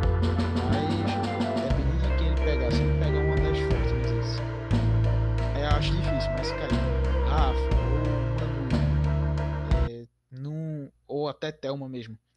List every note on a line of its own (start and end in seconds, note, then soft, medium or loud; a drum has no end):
0.00 0.67 F2 loud
0.00 1.66 F4 medium
0.00 0.27 F4 medium
0.00 1.66 G4 medium
0.00 1.66 A4 medium
0.00 0.28 A4 medium
0.00 1.66 B4 medium
0.00 0.28 B4 medium
0.00 kick medium
0.22 snare medium
0.36 0.61 F4 medium
0.36 0.62 A4 medium
0.36 0.62 B4 medium
0.36 snare loud
0.55 snare medium
0.69 1.67 G2 loud
0.69 0.95 F4 medium
0.69 0.95 A4 medium
0.69 0.96 B4 medium
0.69 snare loud
0.75 0.89 G5 loud
0.89 snare medium
1.03 1.28 F4 medium
1.03 1.29 A4 medium
1.03 1.29 D5 medium
1.03 snare loud
1.09 1.23 G5 medium
1.22 snare medium
1.27 1.43 F5 loud
1.35 1.61 F4 medium
1.35 1.61 A4 medium
1.35 1.62 B4 medium
1.40 1.73 E5 loud
1.40 snare loud
1.56 snare loud
1.70 2.67 C2 medium
1.70 2.04 D#4 medium
1.70 1.95 E4 medium
1.70 2.04 F4 medium
1.70 1.96 A#4 medium
1.70 2.04 B4 medium
1.70 2.03 C#5 medium
1.70 1.96 D5 medium
1.70 kick loud
1.70 ride medium
2.03 5.67 D4 medium
2.03 2.28 E4 medium
2.03 5.68 E4 medium
2.03 2.28 A#4 medium
2.03 5.68 A#4 medium
2.03 5.68 C5 medium
2.03 2.29 D5 medium
2.03 ride medium
2.10 2.18 C5 loud
2.37 2.62 E4 medium
2.37 2.62 A#4 medium
2.37 2.63 E5 medium
2.37 ride medium
2.42 3.02 A#4 loud
2.69 3.67 D2 medium
2.69 2.96 E4 medium
2.69 2.96 A#4 medium
2.69 2.96 D5 medium
2.69 snare loud
2.69 ride medium
3.04 3.29 E4 medium
3.04 3.29 A#4 soft
3.04 3.30 D5 medium
3.04 ride medium
3.08 3.40 G4 medium
3.37 3.63 E4 medium
3.37 3.73 G4 medium
3.37 3.63 A#4 soft
3.37 3.64 D5 medium
3.37 kick medium
3.37 ride medium
3.70 4.68 A#1 medium
3.70 3.95 E4 medium
3.70 3.96 A#4 soft
3.70 3.96 D5 medium
3.70 kick medium
3.70 ride medium
3.75 4.23 A#4 medium
4.04 4.29 E4 medium
4.04 4.29 A#4 soft
4.04 4.30 E5 medium
4.04 ride medium
4.23 4.44 A4 medium
4.37 4.62 E4 medium
4.37 4.63 A#4 medium
4.37 4.63 D5 medium
4.37 ride medium
4.71 5.68 A1 medium
4.71 4.96 E4 medium
4.71 4.97 A#4 medium
4.71 4.97 D5 medium
4.71 snare loud
4.71 ride medium
5.04 5.29 E4 medium
5.04 5.30 A#4 medium
5.04 5.30 D5 medium
5.04 ride medium
5.38 5.63 E4 medium
5.38 5.63 A#4 medium
5.38 5.64 E5 medium
5.38 snare soft
5.38 ride medium
5.71 6.68 G1 medium
5.71 9.69 D4 medium
5.71 5.96 E4 medium
5.71 9.69 E4 medium
5.71 5.97 A#4 medium
5.71 9.69 A#4 medium
5.71 9.68 C5 medium
5.71 5.97 E5 medium
5.71 kick loud
5.71 ride medium
6.04 6.30 E4 medium
6.04 6.30 A#4 medium
6.04 6.31 E5 medium
6.04 6.40 E5 loud
6.04 ride medium
6.37 6.63 E4 medium
6.37 6.63 A#4 medium
6.37 6.64 E5 medium
6.37 ride medium
6.43 6.93 C5 loud
6.70 7.68 C2 medium
6.70 6.96 E4 medium
6.70 6.97 A#4 medium
6.70 6.97 E5 medium
6.70 snare loud
6.70 ride medium
6.93 7.09 A#4 loud
7.04 7.29 E4 medium
7.04 7.29 A#4 soft
7.04 7.30 C5 medium
7.04 ride medium
7.11 7.42 A#4 medium
7.35 7.62 E4 medium
7.35 7.62 A#4 soft
7.35 7.63 E5 medium
7.35 kick medium
7.35 ride medium
7.43 7.75 A#4 medium
7.70 8.69 A#1 medium
7.70 7.96 E4 medium
7.70 7.96 A#4 soft
7.70 7.96 D5 medium
7.70 kick medium
7.70 ride medium
7.78 8.46 C5 medium
8.04 8.29 E4 medium
8.04 8.30 A#4 medium
8.04 8.31 D5 medium
8.04 ride medium
8.38 8.63 E4 medium
8.38 8.64 A#4 medium
8.38 8.65 D5 medium
8.38 ride medium
8.70 9.69 D2 medium
8.70 8.97 E4 medium
8.70 8.97 A#4 medium
8.70 8.97 D5 medium
8.70 snare loud
8.70 ride medium
9.04 9.30 E4 medium
9.04 9.30 A#4 medium
9.04 9.31 E5 medium
9.04 ride medium
9.37 9.63 E4 medium
9.37 9.64 A#4 medium
9.37 9.65 E5 medium
9.37 ride medium
9.70 9.88 C2 medium
9.70 9.88 D3 medium
9.70 9.88 E4 medium
9.70 9.88 A#4 medium
9.70 9.88 C5 medium
9.70 9.88 E5 medium
9.70 kick loud
9.70 ride medium